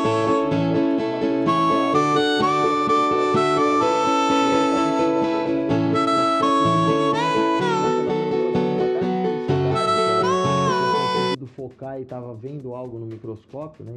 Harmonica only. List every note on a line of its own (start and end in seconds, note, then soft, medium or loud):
0.00 0.48 C#5 medium
1.49 1.91 C#5 loud
1.95 2.19 D5 loud
2.18 2.41 F#5 medium
2.42 2.85 D5 loud
2.89 3.32 D5 loud
3.36 3.60 E5 loud
3.59 3.84 D5 medium
3.83 5.47 A4 loud
5.95 6.05 E5 medium
6.07 6.39 E5 loud
6.43 7.09 C#5 loud
7.14 7.57 B4 medium
7.61 8.04 A4 medium
9.75 9.85 E5 medium
9.87 10.19 E5 loud
10.23 10.72 C#5 loud
10.72 10.94 B4 loud
10.94 11.35 B4 medium